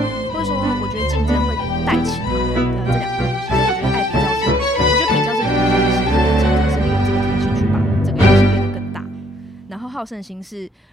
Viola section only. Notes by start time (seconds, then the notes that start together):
Already playing: C4
0.00 D4
0.63 B3 D4
1.28 B3 D4
1.91 B3 E4
2.55 B3 E4
2.86 G3 F4
3.18 G3 F4
3.51 G3 E4
3.83 G3 E4
4.14 G3 E4
4.46 G3 E4
4.78 F#3 D4
5.09 F#3 D4
5.42 G3 D4
6.09 F#3 C4
6.78 G3 B3
8.20 G3 B3